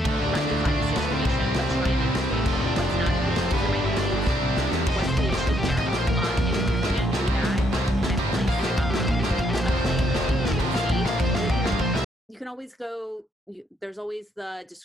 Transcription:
<<
  \new Staff \with { instrumentName = "Lead electric guitar" } { \time 4/4 \key c \major \tempo 4 = 199 <a a'>8 <d' d''>4. <d' d''>4 <b b'>8 <c' c''>8 | <c' c''>2.~ <c' c''>8 <a a'>8~ | <a a'>8 <d' d''>4. <d' d''>8. <c' c''>8. <b b'>8 | <d' d''>8 <e' e''>8 <d' d''>2~ <d' d''>8 r8 |
\key bes \lydian \tuplet 3/2 { ees''8 g'8 c''8 ees''8 g'8 c''8 ees''8 g'8 c''8 ees''8 g'8 c''8 } | bes'2. r4 | r1 | \tuplet 3/2 { f''8 g'8 c''8 f''8 g'8 c''8 f''8 g'8 c''8 f''8 g'8 c''8 } |
c''2. r8 f''8 | g''8 f''8 c''8 f''8 g''8 f''8 c''8 e''8 | }
  \new Staff \with { instrumentName = "Distorted electric guitar" } { \time 4/4 \key c \major <d a d' f'>2~ <d a d' f'>8 <d a d' f'>8 <d a d' f'>4 | <c e g c' e'>2~ <c e g c' e'>8 <c e g c' e'>8 <c e g c' e'>4 | <f a c' f'>2~ <f a c' f'>8 <f a c' f'>8 <f a c' f'>8 <g, d g b d'>8~ | <g, d g b d'>2 <c g c' e'>2 |
\key bes \lydian r1 | r1 | r1 | r1 |
<f, c f a c'>2.~ <f, c f a c'>8 <bes, f bes d'>8~ | <bes, f bes d'>2. <bes, f bes d'>8 <c g c' e'>8 | }
  \new Staff \with { instrumentName = "Distorted electric guitar" } { \clef bass \time 4/4 \key c \major <d a d'>2 <d a d'>2 | <c g c'>2 <c g c'>2 | <f, c f>2 <f, c f>4. <g, d g>8~ | <g, d g>4. <g, d g>8 <c g c'>2 |
\key bes \lydian <f, c f>8 <f, c>8 <f, c>8 <f, c f>8 <f, c>8 <f, c>8 <f, c f>8 <bes, f bes>8 | <bes, f>8 <bes, f bes>8 <bes, f>8 <bes, f>8 <bes, f>8 <bes, f bes>8 <bes, f>8 <c g c'>8 | <c g c'>8 <c g>8 <c g>8 <c g c'>8 <c g>8 <c g>8 <c g c'>8 <c g>8 | <bes, f bes>8 <bes, f bes>8 <bes, f>8 <bes, f>8 <bes, f>8 <bes, f bes>8 <bes, f>8 <bes, f>8 |
<f, c f>8 <f, c>8 <f, c>8 <f, c f>8 <f, c>8 <f, c>8 <f, c f>8 <bes, f bes>8 | <bes, f>8 <bes, f bes>8 <bes, f>8 <bes, f>8 <bes, f>8 <bes, f bes>8 <bes, f>8 <c g c'>8 | }
  \new Staff \with { instrumentName = "Overdriven electric guitar" } { \clef bass \time 4/4 \key c \major <d a d'>1 | <c g c'>1 | <f, c f>2.~ <f, c f>8 <g, d g>8~ | <g, d g>2 <c g c'>2 |
\key bes \lydian <f, c f>8 <f, c>8 <f, c>8 <f, c f>8 <f, c>8 <f, c>8 <f, c f>8 <bes, f bes>8 | <bes, f>8 <bes, f bes>8 <bes, f>8 <bes, f>8 <bes, f>8 <bes, f bes>8 <bes, f>8 <c g c'>8 | <c g c'>8 <c g>8 <c g>8 <c g c'>8 <c g>8 <c g>8 <c g c'>8 <c g>8 | <bes, f bes>8 <bes, f bes>8 <bes, f>8 <bes, f>8 <bes, f>8 <bes, f bes>8 <bes, f>8 <bes, f>8 |
<f, c f>8 <f, c>8 <f, c>8 <f, c f>8 <f, c>8 <f, c>8 <f, c f>8 <bes, f bes>8 | <bes, f>8 <bes, f bes>8 <bes, f>8 <bes, f>8 <bes, f>8 <bes, f bes>8 <bes, f>8 <c g c'>8 | }
  \new Staff \with { instrumentName = "Picked electric bass" } { \clef bass \time 4/4 \key c \major d,8 d,8 d,8 d,8 d,8 d,8 d,8 d,8 | c,8 c,8 c,8 c,8 c,8 c,8 c,8 a,,8 | f,,8 f,,8 f,,8 f,,8 f,,8 f,,8 f,,8 g,,8 | g,,8 g,,8 g,,8 g,,8 c,8 c,8 c,8 e,8 |
\key bes \lydian f,,8 f,,8 f,,8 f,,8 c,8 f,,8 a,,8 bes,,8 | bes,,8 bes,,8 f,8 g,8 bes,8 g,8 bes,,8 c,8 | c,8 c,8 c,8 c,8 g,,8 c,8 g,,8 bes,,8 | bes,,8 bes,,8 f,8 g,8 bes,8 g,8 bes,,8 bes,,8 |
f,,8 f,,8 f,,8 f,,8 c,8 f,,8 a,,8 bes,,8 | bes,,8 bes,,8 f,8 g,8 bes,8 g,8 bes,,8 c,8 | }
  \new DrumStaff \with { instrumentName = "Drums" } \drummode { \time 4/4 <cymc bd>4 <cymr sn>4 <bd cymr>4 <cymr sn>4 | <bd cymr>4 <cymr sn>4 <bd cymr>4 <cymr sn>4 | <cymc bd>4 <cymr sn>4 <bd cymr>4 <cymr sn>8 <cymc bd>8 | r4 <cymr sn>4 <bd sn>4 sn8 sn8 |
<cymc bd>8 sn8 <cymc bd>8 sn8 <cymc bd>8 sn16 bd16 <cymc bd>8 sn8 | <cymc bd>8 sn8 <cymc bd>8 sn8 <cymc bd>8 sn16 bd16 <cymc bd>8 sn8 | <cymc bd>8 sn8 <cymc bd>8 sn8 <cymc bd>8 sn16 bd16 <cymc bd>8 sn8 | <cymc bd>8 sn8 <cymc bd>8 sn8 <cymc bd>8 sn16 bd16 <cymc bd>8 sn8 |
<cymc bd>8 sn8 <cymc bd>8 sn8 <cymc bd>8 sn16 bd16 <cymc bd>8 sn8 | <cymc bd>8 sn8 <cymc bd>8 sn8 <cymc bd>8 sn16 bd16 <cymc bd>8 sn8 | }
>>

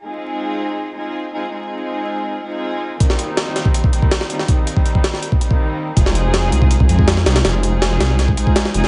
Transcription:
<<
  \new Staff \with { instrumentName = "String section" } { \time 4/4 \key f \minor \tempo 4 = 162 <aes c' ees' f' aes'>2~ <aes c' ees' f' aes'>8 <aes c' ees' f' aes'>4 <aes c' ees' f' aes'>8 | <aes c' ees' f' aes'>2~ <aes c' ees' f' aes'>8 <aes c' ees' f' aes'>4. | <ees g bes c' ees'>2~ <ees g bes c' ees'>8 <ees g bes c' ees'>4 <ees g bes c' ees'>8 | <ees g bes c' ees'>2~ <ees g bes c' ees'>8 <ees g bes c' ees'>4. |
<aes c' ees' f' aes'>2~ <aes c' ees' f' aes'>8 <aes c' ees' f' aes'>4 <aes c' ees' f' aes'>8 | <aes c' ees' f' aes'>2~ <aes c' ees' f' aes'>8 <aes c' ees' f' aes'>4 <aes c' ees' f' aes'>8 | }
  \new Staff \with { instrumentName = "Detuned saw bass" } { \clef bass \time 4/4 \key f \minor r1 | r1 | r1 | r1 |
f,,4. c,4 f,4 c,8 | f,,4. c,4 r4 f,,8 | }
  \new DrumStaff \with { instrumentName = "Drums" } \drummode { \time 4/4 r4 r4 r4 r4 | r4 r4 r4 r4 | <hh bd>16 sn16 hh8 <hh sn>8 <hh sn>16 bd16 hh16 bd16 hh16 bd16 <hh sn>16 sn16 hh16 sn16 | <hh bd>8 hh16 bd16 hh16 bd16 <hh sn>16 sn16 hh16 bd16 hh16 bd16 r4 |
<hh bd>16 sn16 hh8 <hh sn>8 hh16 bd16 hh16 bd16 hh16 bd16 <hh sn>16 sn16 <hh sn>16 <hh sn>16 | <hh sn>8 hh8 <hh sn>8 <hh sn>8 <hh sn>16 bd16 hh16 bd16 <hh sn>16 sn16 hh16 sn16 | }
>>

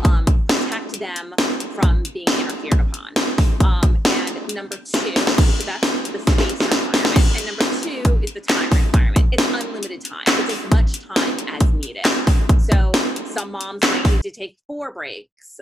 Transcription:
\new DrumStaff \with { instrumentName = "Drums" } \drummode { \time 4/4 \tempo 4 = 135 <hh bd>8 <hh bd>8 <hh sn>8 hh8 hh8 hh8 <hh sn>8 hh8 | <hh bd>8 hh8 <hh sn>8 hh8 <hh bd>8 hh8 <hh sn>8 <hho bd>8 | <hh bd>8 <hh bd>8 <hh sn>8 hh8 hh8 hh8 <hh sn>8 <hho sn>16 sn16 | <cymc hh bd>8 hh8 <hh sn>8 hh8 <hh bd sn>16 sn16 hh16 sn16 <hh sn>8 <hho sn>16 sn16 |
<cymc hh bd>8 hh8 <hh sn>8 hh8 <hh bd>8 hh8 <hc hh sn>8 <hho bd>8 | <hh bd>8 <hh bd>8 <hh sn>8 hh8 hh8 hh8 <hc hh sn>8 hho8 | <hh bd>8 hh8 <hh sn>8 hh8 <hh bd>8 hh8 <hc hh sn>8 <hho bd>8 | <hh bd>8 <hh bd>8 <hh sn>8 hh8 hh8 hh8 <hc hh sn>8 <hho bd>8 | }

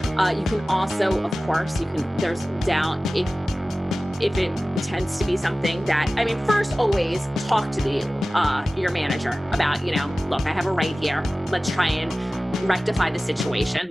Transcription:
<<
  \new Staff \with { instrumentName = "Picked electric bass" } { \clef bass \time 4/4 \key cis \mixolydian \tempo 4 = 139 dis,4 dis,8 dis,8 gis,4 dis,8 dis,8 | fis,,8 fis,,8 fis,,8 fis,,8 fis,,8 fis,,8 fis,,4 | fis,,8 fis,,8 fis,,8 fis,,8 fis,,8 fis,,8 fis,,4 | cis,8 cis,8 cis,8 cis,8 cis,8 cis,8 cis,4 |
cis,8 cis,8 cis,8 cis,8 cis,8 cis,8 gis,4 | fis,,8 fis,,8 fis,,8 fis,,8 fis,,8 fis,,8 fis,,4 | fis,,8 fis,,8 fis,,8 fis,,8 fis,,8 fis,,8 fis,,8 b,,8 | b,,8 b,,8 b,,8 b,,8 b,,8 b,,8 b,,4 | }
  \new DrumStaff \with { instrumentName = "Drums" } \drummode { \time 4/4 <hh bd>8 hh8 <hh bd sn>8 hh8 hh8 <hh bd>8 <hh sn>8 hh16 sn16 | <hh bd>8 hh8 <hh sn>8 hh8 <hh bd>8 hh8 <hh sn>8 <hh bd sn>8 | <hh bd>8 hh8 <hh sn>8 hh8 <hh bd>8 hh8 <hh sn>8 <hh bd>8 | <hh bd>8 hh8 <hh sn>8 hh8 <hh bd>8 hh8 <hh sn>8 <hh bd sn>8 |
<hh bd>8 <hh sn>8 <hh sn>8 hh8 <hh bd>8 hh8 <hh sn>8 <hh bd sn>8 | <hh bd>8 hh8 <hh sn>8 hh8 <hh bd>8 hh8 <hh sn>8 <hh bd>8 | <hh bd>8 <hh sn>8 <hh sn>8 hh8 <hh bd>8 hh8 <hh sn>8 <hh bd>8 | hh8 hh8 <hh sn>8 hh8 <hh bd>8 hh8 <hh sn>8 <hh bd sn>8 | }
>>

